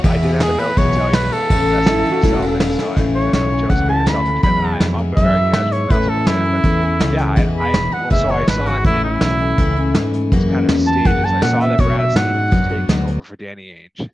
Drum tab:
RD |xxxxxxxx|xxxxxxx-|--------|--------|
HH |--------|--------|x-x-x-xx|x-x-x-xx|
SD |--o---o-|--o---oo|--o---o-|--o---o-|
BD |o---o---|o---o---|o---o---|o---o---|

RD |--------|--------|--------|--------|
HH |x-x-x-xx|x-x-x-xx|x-x-x-xx|x-x-x-xx|
SD |--o---o-|--o---o-|--o---o-|--o---o-|
BD |o---o---|o---o---|o---o---|o---o---|

RD |--------|
HH |x-x-x-xx|
SD |--o---o-|
BD |o---o---|